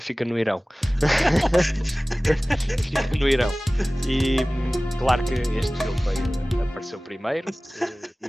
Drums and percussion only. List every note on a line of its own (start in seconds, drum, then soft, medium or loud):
0.83 kick loud
0.83 closed hi-hat medium
1.01 closed hi-hat medium
1.18 closed hi-hat medium
1.36 kick loud
1.36 cross-stick medium
1.36 closed hi-hat soft
1.41 closed hi-hat medium
1.54 snare loud
1.54 closed hi-hat medium
1.81 cross-stick soft
1.89 closed hi-hat medium
2.07 closed hi-hat soft
2.25 kick loud
2.25 closed hi-hat medium
2.43 closed hi-hat medium
2.52 kick medium
2.60 closed hi-hat medium
2.78 kick loud
2.78 closed hi-hat medium
2.83 closed hi-hat medium
2.96 snare loud
2.96 closed hi-hat medium
3.14 kick loud
3.31 closed hi-hat medium
3.41 kick medium
3.49 closed hi-hat soft
3.67 kick loud
3.67 closed hi-hat medium
3.85 closed hi-hat medium
4.03 closed hi-hat medium
4.20 kick loud
4.20 cross-stick medium
4.20 closed hi-hat soft
4.25 closed hi-hat medium
4.38 snare loud
4.38 closed hi-hat medium
4.65 cross-stick soft
4.73 closed hi-hat medium
4.91 closed hi-hat soft
5.09 kick loud
5.09 closed hi-hat medium
5.27 closed hi-hat medium
5.36 kick medium
5.45 closed hi-hat medium
5.62 kick loud
5.62 closed hi-hat soft
5.67 closed hi-hat medium
5.80 snare loud
5.80 closed hi-hat medium
5.98 kick loud
6.16 closed hi-hat medium
6.25 kick medium
6.34 closed hi-hat soft
6.51 kick loud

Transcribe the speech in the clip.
fica no Irão. fica no Irão. E claro que este filme veio, apareceu primeiro eh,